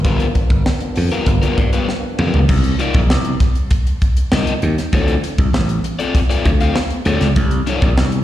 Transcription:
Already playing: tonewheel organ F3 A#3 B3 D4
0.05 slap bass G1, overdriven electric guitar G3 B3 F4 A#4, kick, closed hi-hat
0.20 closed hi-hat
0.35 kick, closed hi-hat
0.50 slap bass G1, kick, closed hi-hat
0.66 snare
0.81 muted slap bass stroke, closed hi-hat
0.96 slap bass F2, open hi-hat
1.11 overdriven electric guitar G3 B3 F4 A#4, closed hi-hat
1.26 slap bass G1, kick, closed hi-hat
1.42 overdriven electric guitar G3 B3 F4 A#4, closed hi-hat
1.58 slap bass G2, kick, closed hi-hat
1.73 overdriven electric guitar G3 B3 F4 B4, closed hi-hat
1.89 snare
2.19 slap bass F2, overdriven electric guitar G3 B3 F4 A#4, mid tom
2.34 slap bass C#2, floor tom
2.49 slap bass C2, kick, crash
2.64 closed hi-hat
2.79 overdriven electric guitar D#4 F4 A#4 D5, closed hi-hat
2.94 slap bass A#1, kick, closed hi-hat
3.10 slap bass C2, snare
3.25 closed hi-hat
3.40 kick, snare, closed hi-hat
3.55 closed hi-hat
3.71 kick, closed hi-hat
3.87 closed hi-hat
4.02 kick, closed hi-hat
4.17 closed hi-hat
4.32 slap bass C2, overdriven electric guitar D#4 F4 A#4 D#5, snare
4.47 closed hi-hat
4.62 slap bass D#2, closed hi-hat
4.78 snare, closed hi-hat
4.93 slap bass D2, overdriven electric guitar C4 F4 A4 D5, kick, closed hi-hat
5.08 closed hi-hat
5.24 closed hi-hat
5.38 slap bass C2, kick, closed hi-hat
5.53 slap bass A1, snare
5.69 closed hi-hat
5.84 closed hi-hat
5.99 overdriven electric guitar C4 F4 A4 D5, closed hi-hat
6.15 kick, closed hi-hat
6.30 overdriven electric guitar C4 F4 A4 D5, closed hi-hat
6.45 slap bass D2, kick, closed hi-hat
6.60 overdriven electric guitar C4 F4 A4 F5, closed hi-hat
6.76 snare
6.90 closed hi-hat
7.05 slap bass D2, overdriven electric guitar C4 F4 A4 D5, closed hi-hat
7.21 slap bass C#2, snare, closed hi-hat
7.36 slap bass C2, kick, closed hi-hat
7.51 closed hi-hat
7.67 overdriven electric guitar D#4 F4 A#4 D5, closed hi-hat
7.82 slap bass A#1, kick, closed hi-hat
7.97 slap bass C2, snare
8.12 closed hi-hat

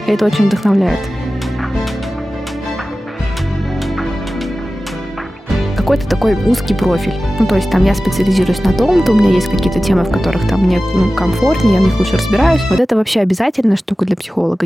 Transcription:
Already playing: trombone section D3, cello section F4
0.01 synth arpeggio sound A3, viola section A4 D5, violin section E5 F5
0.30 synth arpeggio sound D3, cello section A3, viola section A4 D5, violin section F5 A5
0.88 trombone section A2, synth arpeggio sound A3, cello section C4, viola section A4 C5, violin section E5 A5, grand piano G5, taiko
1.17 synth arpeggio sound C4, viola section A4 C5, violin section E5 A5
1.46 synth arpeggio sound E4, viola section A4 C5, violin section C5 E5
1.74 synth arpeggio sound A3, viola section A4 C5, grand piano E5, violin section E5 A5, taiko
2.03 cello section D4, synth arpeggio sound E4, viola section A4 C5, violin section E5 A5
2.32 synth arpeggio sound E4, viola section A4 C5, violin section C5 E5
2.61 synth arpeggio sound A3, viola section A4 C5, violin section E5 A5
2.91 grand piano B4
3.19 synth arpeggio sound E3, trombone section E3, cello section E4, viola section G4 B4, violin section E5 B5, taiko
3.47 grand piano G3 G4, synth arpeggio sound G3, viola section G4 B4, violin section E5 B5
3.77 synth arpeggio sound B3, viola section G4 B4, violin section A4
4.05 synth arpeggio sound E3, viola section G4 B4, violin section G4, grand piano D5, taiko
4.34 synth arpeggio sound B3, viola section G4 B4, violin section B4
4.63 synth arpeggio sound B3, viola section G4 B4, violin section C5
4.92 synth arpeggio sound E3, viola section G4 B4, violin section B4
5.22 violin section A4
5.49 double bass section G1, tuba G1, sub bass G1, cello section G2, trombone section D3 G3, synth arpeggio sound G3, viola section B3 B4, french horn section B3 G4, violin section D4 D5, taiko, impact
5.78 double bass section G1, tuba G1, cello section G2, viola section B3 B4
6.07 tuba G1, double bass section G1, cello section G2, viola section B3 B4, synth arpeggio sound G4, violin section G4 G5
6.36 tuba G1, double bass section G1, cello section G2, synth arpeggio sound G3, viola section B3 B4, grand piano B4, taiko
6.50 violin section F4 F5
6.64 tuba G1, double bass section G1, cello section G2, viola section B3 B4, synth arpeggio sound D4, violin section G4 G5
6.93 tuba G1, double bass section G1, cello section G2, viola section B3 B4, synth arpeggio sound D4
7.22 tuba G1, double bass section G1, cello section G2, synth arpeggio sound G3, viola section B3 B4, violin section A4 A5, taiko
7.51 tuba G1, double bass section G1, cello section G2, viola section B3 B4, synth arpeggio sound B3
7.80 tuba E1, sub bass E1, double bass section E1, cello section E2, trombone section E3, synth arpeggio sound E3, viola section B3 G4, violin section B4 B5, taiko
8.09 tuba E1, double bass section E1, cello section E2, viola section B3 G4
8.37 tuba E1, double bass section E1, cello section E2, viola section B3 G4, synth arpeggio sound E4, violin section G4 G5
8.66 tuba E1, double bass section E1, cello section E2, synth arpeggio sound E3, viola section B3 G4, taiko
8.81 violin section A4 A5
8.95 tuba E1, double bass section E1, cello section E2, synth arpeggio sound B3, viola section B3 G4, violin section B4 B5
9.24 tuba E1, double bass section E1, cello section E2, viola section B3 G4, synth arpeggio sound B3
9.53 tuba E1, double bass section E1, cello section E2, synth arpeggio sound E3, viola section B3 G4, taiko
9.82 tuba E1, double bass section E1, cello section E2, synth arpeggio sound G3, viola section B3 G4
10.11 sub bass A1, tuba A1, double bass section A1, cello section A2, synth arpeggio sound A3, trombone section A3, viola section C4 E4, french horn section C4 E4, violin section A4 A5, taiko
10.40 tuba A1, double bass section A1, cello section A2, viola section C4 E4
10.68 tuba A1, double bass section A1, cello section A2, viola section C4 E4, synth arpeggio sound A4, violin section C5 C6
10.97 tuba A1, double bass section A1, cello section A2, synth arpeggio sound A3, viola section C4 E4, taiko
11.12 violin section B4 B5
11.26 tuba A1, double bass section A1, cello section A2, viola section C4 E4, synth arpeggio sound E4, violin section C5 C6
11.55 tuba A1, double bass section A1, cello section A2, viola section C4 E4, synth arpeggio sound E4
11.84 tuba A1, double bass section A1, cello section A2, synth arpeggio sound A3, viola section C4 E4, violin section D5 D6, taiko
12.13 double bass section A1, tuba A1, cello section A2, viola section C4 E4, synth arpeggio sound C4
12.41 double bass section C2, sub bass C2, tuba C2, cello section C3, synth arpeggio sound C3, trombone section E3 G3, viola section C4 E4, french horn section G4, violin section E5 E6, taiko
12.71 tuba C2, double bass section C2, cello section C3, viola section C4 E4

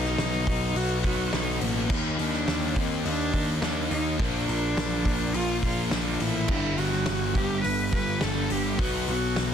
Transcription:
Already playing: picked electric bass B1, distorted electric guitar B2 F#3 B3, cello D#4
0.04 snare
0.18 picked electric bass B1, snare, open hi-hat
0.46 picked electric bass B1, distorted electric guitar B2 F#3 B3, kick, open hi-hat
0.75 picked electric bass B1, cello F#4, open hi-hat
1.03 picked electric bass B1, overdriven electric guitar B2 F#3 B3, cello F#4, kick, open hi-hat
1.31 picked electric bass B1, distorted electric guitar B2 F#3 B3, cello D#4, snare, open hi-hat
1.61 picked electric bass A1, cello A#3, open hi-hat
1.88 picked electric bass D#2, distorted electric guitar D#3 A#3 D#4, kick, crash
2.19 picked electric bass D#2, cello D4, open hi-hat
2.33 snare
2.48 picked electric bass D#2, snare, open hi-hat
2.75 picked electric bass D#2, distorted electric guitar D#3 A#3 D#4, cello C4, kick, open hi-hat
3.05 picked electric bass D#2, cello D4, open hi-hat
3.33 picked electric bass D#2, overdriven electric guitar D#3 A#3 D#4, kick, open hi-hat
3.61 picked electric bass D#2, distorted electric guitar D#3 A#3 D#4, cello D4, snare, open hi-hat
3.91 picked electric bass D#2, cello D#4, open hi-hat
4.19 picked electric bass A#1, distorted electric guitar A#2 F3 A#3, cello D4, kick, open hi-hat
4.48 picked electric bass A#1, open hi-hat
4.77 picked electric bass A#1, snare, open hi-hat
5.04 picked electric bass A#1, distorted electric guitar A#2 F3 A#3, kick, open hi-hat
5.34 picked electric bass A#1, cello F4, open hi-hat
5.62 picked electric bass A#1, overdriven electric guitar A#2 F3 A#3, cello F4, kick, open hi-hat
5.91 picked electric bass A#1, distorted electric guitar A#2 F3 A#3, cello D4, snare, open hi-hat
6.20 picked electric bass A1, cello E4, open hi-hat
6.48 picked electric bass G1, distorted electric guitar G2 D3 G3, kick, crash
6.78 picked electric bass G1, cello F#4, open hi-hat
6.92 snare
7.06 picked electric bass G1, snare, open hi-hat
7.35 picked electric bass G1, distorted electric guitar G2 D3 G3, cello G4, kick, open hi-hat
7.64 picked electric bass G1, cello B4, open hi-hat
7.92 picked electric bass G1, overdriven electric guitar G2 D3 G3, cello B4, kick, open hi-hat
8.21 picked electric bass G1, distorted electric guitar G2 D3 G3, cello A4, snare, open hi-hat
8.50 picked electric bass G1, cello G4, open hi-hat
8.78 picked electric bass B1, distorted electric guitar B2 F#3 B3, cello F#4, kick, open hi-hat
9.07 picked electric bass B1, cello F#4, open hi-hat
9.36 picked electric bass B1, snare, open hi-hat

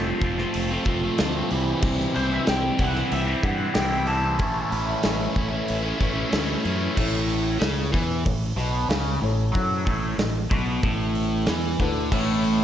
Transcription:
Already playing: fingered electric bass F1, overdriven electric guitar F3 A3 C4 F4
0.21 fingered electric bass F1, overdriven electric guitar F3 A3 C4 F4, kick, open hi-hat
0.38 overdriven electric guitar A3 C4 F4, snare
0.54 fingered electric bass F1, open hi-hat
0.71 overdriven electric guitar A3 C4 F4
0.85 fingered electric bass F1, overdriven electric guitar F3 A3 C4 F4, kick, open hi-hat
1.04 overdriven electric guitar A3 C4 F4
1.18 fingered electric bass D2, overdriven electric guitar F3 A3 C4 F4, snare, open hi-hat
1.35 overdriven electric guitar A3 C4 F4
1.50 fingered electric bass C2, overdriven electric guitar C3 E3 G3 C4 E4, open hi-hat
1.82 fingered electric bass C2, overdriven electric guitar C3 E3 G3 C4 E4, kick, crash
1.99 snare
2.15 fingered electric bass C2, overdriven electric guitar E3 G3 C4 E4, lead electric guitar C5, open hi-hat
2.31 overdriven electric guitar G3 C4 E4, lead electric guitar E5
2.46 fingered electric bass C2, overdriven electric guitar C3 E3 G3 C4 E4, lead electric guitar G5, snare, open hi-hat
2.78 fingered electric bass C2, overdriven electric guitar E3 G3 C4 E4, lead electric guitar F#5, kick, open hi-hat
2.94 overdriven electric guitar G3 C4 E4, snare
3.12 fingered electric bass C2, lead electric guitar E5, open hi-hat
3.26 overdriven electric guitar G3 C4 E4
3.42 fingered electric bass G2, overdriven electric guitar E3 G3 C4 E4, lead electric guitar F#5, kick, open hi-hat
3.59 overdriven electric guitar G3 C4 E4
3.74 fingered electric bass C2, overdriven electric guitar C3 E3 G3 C4 E4, lead electric guitar G5, snare, open hi-hat
3.90 overdriven electric guitar G3 C4 E4
4.06 overdriven electric guitar E3 G3 C4 E4, lead electric guitar A5, open hi-hat
4.38 fingered electric bass A1, overdriven electric guitar A2 E3 A3 C#4 E4, kick, open hi-hat
4.71 fingered electric bass A1, overdriven electric guitar E3 A3 C#4 E4, open hi-hat
4.86 overdriven electric guitar A3 C#4 E4
5.02 fingered electric bass A1, overdriven electric guitar A2 E3 A3 C#4 E4, snare, open hi-hat
5.35 fingered electric bass A1, overdriven electric guitar E3 A3 C#4 E4, kick, open hi-hat
5.50 overdriven electric guitar A3 C#4 E4
5.68 fingered electric bass A1, open hi-hat
5.82 overdriven electric guitar A3 C#4 E4
5.98 fingered electric bass A1, overdriven electric guitar E3 A3 C#4 E4, kick, open hi-hat
6.13 overdriven electric guitar A3 C#4 E4
6.29 fingered electric bass D2, overdriven electric guitar A2 E3 A3 C#4 E4, snare, open hi-hat
6.46 overdriven electric guitar A3 C#4 E4
6.64 fingered electric bass F#2, overdriven electric guitar E3 A3 C#4 E4, open hi-hat
6.95 fingered electric bass A1, overdriven electric guitar A2, upright piano E4 A4, kick, crash
7.00 upright piano C#5
7.30 open hi-hat
7.60 fingered electric bass C#2, overdriven electric guitar C#3, snare, open hi-hat
7.93 fingered electric bass E2, overdriven electric guitar E3, kick, open hi-hat
8.26 fingered electric bass A1, overdriven electric guitar A2, kick, open hi-hat
8.56 fingered electric bass B1, overdriven electric guitar B2, open hi-hat
8.89 fingered electric bass C#2, overdriven electric guitar C#3, snare, open hi-hat
9.22 fingered electric bass A1, overdriven electric guitar A2, upright piano E4 A4 C#5, open hi-hat
9.53 fingered electric bass F#2, overdriven electric guitar F#3, upright piano E4 A4 C#5, kick, open hi-hat
9.85 fingered electric bass A1, overdriven electric guitar A2, kick, open hi-hat
10.18 fingered electric bass A1, overdriven electric guitar A2, snare, open hi-hat
10.51 fingered electric bass B1, overdriven electric guitar B2, kick, open hi-hat
10.83 fingered electric bass A1, overdriven electric guitar A2, kick, open hi-hat
11.15 open hi-hat
11.46 fingered electric bass E2, overdriven electric guitar E3, snare, open hi-hat
11.80 fingered electric bass D2, overdriven electric guitar D3, upright piano E4 A4 B4, kick, open hi-hat
12.11 fingered electric bass A1, overdriven electric guitar A2, upright piano E4 A4 C#5, kick, crash
12.44 open hi-hat

